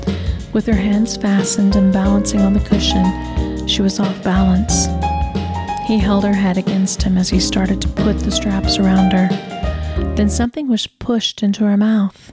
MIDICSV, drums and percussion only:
0, 0, Header, 1, 2, 480
1, 0, Start_track
1, 0, Tempo, 659341
1, 531, Time_signature, 4, 2, 24, 8
1, 7606, End_track
2, 0, Start_track
2, 0, Title_t, "Drums"
2, 51, Note_on_c, 9, 38, 102
2, 124, Note_off_c, 9, 38, 0
2, 189, Note_on_c, 9, 42, 50
2, 195, Note_on_c, 9, 36, 95
2, 261, Note_off_c, 9, 42, 0
2, 268, Note_off_c, 9, 36, 0
2, 287, Note_on_c, 9, 42, 60
2, 359, Note_off_c, 9, 42, 0
2, 431, Note_on_c, 9, 42, 46
2, 503, Note_off_c, 9, 42, 0
2, 526, Note_on_c, 9, 36, 105
2, 527, Note_on_c, 9, 42, 88
2, 599, Note_off_c, 9, 36, 0
2, 599, Note_off_c, 9, 42, 0
2, 672, Note_on_c, 9, 42, 58
2, 745, Note_off_c, 9, 42, 0
2, 767, Note_on_c, 9, 42, 64
2, 839, Note_off_c, 9, 42, 0
2, 918, Note_on_c, 9, 42, 54
2, 991, Note_off_c, 9, 42, 0
2, 1012, Note_on_c, 9, 38, 112
2, 1085, Note_off_c, 9, 38, 0
2, 1155, Note_on_c, 9, 42, 55
2, 1228, Note_off_c, 9, 42, 0
2, 1250, Note_on_c, 9, 36, 88
2, 1254, Note_on_c, 9, 42, 69
2, 1323, Note_off_c, 9, 36, 0
2, 1327, Note_off_c, 9, 42, 0
2, 1398, Note_on_c, 9, 42, 48
2, 1470, Note_off_c, 9, 42, 0
2, 1490, Note_on_c, 9, 36, 79
2, 1493, Note_on_c, 9, 42, 91
2, 1563, Note_off_c, 9, 36, 0
2, 1566, Note_off_c, 9, 42, 0
2, 1640, Note_on_c, 9, 42, 51
2, 1712, Note_off_c, 9, 42, 0
2, 1733, Note_on_c, 9, 42, 68
2, 1806, Note_off_c, 9, 42, 0
2, 1877, Note_on_c, 9, 36, 89
2, 1883, Note_on_c, 9, 42, 45
2, 1949, Note_off_c, 9, 36, 0
2, 1956, Note_off_c, 9, 42, 0
2, 1977, Note_on_c, 9, 38, 101
2, 2050, Note_off_c, 9, 38, 0
2, 2118, Note_on_c, 9, 42, 53
2, 2191, Note_off_c, 9, 42, 0
2, 2215, Note_on_c, 9, 42, 65
2, 2288, Note_off_c, 9, 42, 0
2, 2358, Note_on_c, 9, 42, 48
2, 2431, Note_off_c, 9, 42, 0
2, 2450, Note_on_c, 9, 36, 114
2, 2454, Note_on_c, 9, 42, 91
2, 2523, Note_off_c, 9, 36, 0
2, 2527, Note_off_c, 9, 42, 0
2, 2595, Note_on_c, 9, 42, 52
2, 2668, Note_off_c, 9, 42, 0
2, 2688, Note_on_c, 9, 42, 62
2, 2761, Note_off_c, 9, 42, 0
2, 2840, Note_on_c, 9, 42, 55
2, 2912, Note_off_c, 9, 42, 0
2, 2934, Note_on_c, 9, 38, 109
2, 3007, Note_off_c, 9, 38, 0
2, 3076, Note_on_c, 9, 42, 61
2, 3149, Note_off_c, 9, 42, 0
2, 3170, Note_on_c, 9, 36, 87
2, 3172, Note_on_c, 9, 42, 73
2, 3178, Note_on_c, 9, 38, 36
2, 3243, Note_off_c, 9, 36, 0
2, 3245, Note_off_c, 9, 42, 0
2, 3251, Note_off_c, 9, 38, 0
2, 3313, Note_on_c, 9, 42, 46
2, 3386, Note_off_c, 9, 42, 0
2, 3409, Note_on_c, 9, 36, 78
2, 3411, Note_on_c, 9, 42, 84
2, 3482, Note_off_c, 9, 36, 0
2, 3484, Note_off_c, 9, 42, 0
2, 3556, Note_on_c, 9, 42, 49
2, 3629, Note_off_c, 9, 42, 0
2, 3650, Note_on_c, 9, 42, 67
2, 3723, Note_off_c, 9, 42, 0
2, 3795, Note_on_c, 9, 36, 90
2, 3799, Note_on_c, 9, 42, 48
2, 3867, Note_off_c, 9, 36, 0
2, 3872, Note_off_c, 9, 42, 0
2, 3895, Note_on_c, 9, 38, 108
2, 3967, Note_off_c, 9, 38, 0
2, 4032, Note_on_c, 9, 42, 52
2, 4104, Note_off_c, 9, 42, 0
2, 4130, Note_on_c, 9, 42, 66
2, 4203, Note_off_c, 9, 42, 0
2, 4273, Note_on_c, 9, 42, 52
2, 4345, Note_off_c, 9, 42, 0
2, 4368, Note_on_c, 9, 36, 110
2, 4370, Note_on_c, 9, 42, 92
2, 4441, Note_off_c, 9, 36, 0
2, 4442, Note_off_c, 9, 42, 0
2, 4511, Note_on_c, 9, 42, 55
2, 4583, Note_off_c, 9, 42, 0
2, 4606, Note_on_c, 9, 42, 67
2, 4679, Note_off_c, 9, 42, 0
2, 4760, Note_on_c, 9, 42, 57
2, 4833, Note_off_c, 9, 42, 0
2, 4854, Note_on_c, 9, 38, 114
2, 4927, Note_off_c, 9, 38, 0
2, 4996, Note_on_c, 9, 42, 60
2, 5069, Note_off_c, 9, 42, 0
2, 5090, Note_on_c, 9, 36, 91
2, 5093, Note_on_c, 9, 42, 76
2, 5163, Note_off_c, 9, 36, 0
2, 5165, Note_off_c, 9, 42, 0
2, 5235, Note_on_c, 9, 42, 53
2, 5308, Note_off_c, 9, 42, 0
2, 5330, Note_on_c, 9, 36, 82
2, 5333, Note_on_c, 9, 42, 94
2, 5403, Note_off_c, 9, 36, 0
2, 5406, Note_off_c, 9, 42, 0
2, 5478, Note_on_c, 9, 42, 51
2, 5550, Note_off_c, 9, 42, 0
2, 5572, Note_on_c, 9, 42, 64
2, 5645, Note_off_c, 9, 42, 0
2, 5715, Note_on_c, 9, 36, 89
2, 5720, Note_on_c, 9, 42, 49
2, 5788, Note_off_c, 9, 36, 0
2, 5793, Note_off_c, 9, 42, 0
2, 5814, Note_on_c, 9, 38, 112
2, 5887, Note_off_c, 9, 38, 0
2, 5952, Note_on_c, 9, 42, 55
2, 6025, Note_off_c, 9, 42, 0
2, 6049, Note_on_c, 9, 42, 59
2, 6122, Note_off_c, 9, 42, 0
2, 6190, Note_on_c, 9, 42, 50
2, 6263, Note_off_c, 9, 42, 0
2, 6288, Note_on_c, 9, 36, 114
2, 6288, Note_on_c, 9, 42, 90
2, 6360, Note_off_c, 9, 36, 0
2, 6361, Note_off_c, 9, 42, 0
2, 6428, Note_on_c, 9, 42, 53
2, 6500, Note_off_c, 9, 42, 0
2, 6522, Note_on_c, 9, 42, 66
2, 6595, Note_off_c, 9, 42, 0
2, 6675, Note_on_c, 9, 42, 58
2, 6747, Note_off_c, 9, 42, 0
2, 6772, Note_on_c, 9, 38, 113
2, 6844, Note_off_c, 9, 38, 0
2, 6912, Note_on_c, 9, 42, 59
2, 6985, Note_off_c, 9, 42, 0
2, 7011, Note_on_c, 9, 36, 91
2, 7013, Note_on_c, 9, 42, 74
2, 7018, Note_on_c, 9, 38, 36
2, 7084, Note_off_c, 9, 36, 0
2, 7086, Note_off_c, 9, 42, 0
2, 7091, Note_off_c, 9, 38, 0
2, 7156, Note_on_c, 9, 42, 49
2, 7228, Note_off_c, 9, 42, 0
2, 7251, Note_on_c, 9, 36, 78
2, 7324, Note_off_c, 9, 36, 0
2, 7606, End_track
0, 0, End_of_file